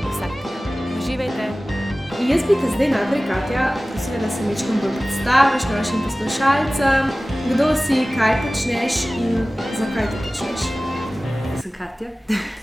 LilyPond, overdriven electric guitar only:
\new Staff \with { instrumentName = "Overdriven electric guitar" } { \clef bass \time 4/4 \key g \minor \tempo 4 = 145 <g, d g>8 <g, d>8 r8 <f c' f'>4 <g, d>8 <c g c'>8 <g, d>8 | <g, d g>8 <g, d>8 r8 <f c' f'>4 <g, d>8 <c g c'>4 | <g, d g>8 <g, d>8 r8 <f c' f'>4 <g, d>8 <c g c'>4 | <g, d g>8 <g, d>8 r8 <f c' f'>4 <g, d>8 <c g c'>8 <g, d>8 |
<g, d g>8 <g, d>8 r8 <f c' f'>4 <g, d>8 <c g c'>8 <g, d>8 | <g, d g>8 <g, d>8 r8 <f c' f'>4 <g, d>8 <c g c'>4 | <g, d g>8 <g, d>8 r8 <f c' f'>4 <g, d>8 <c g c'>4 | }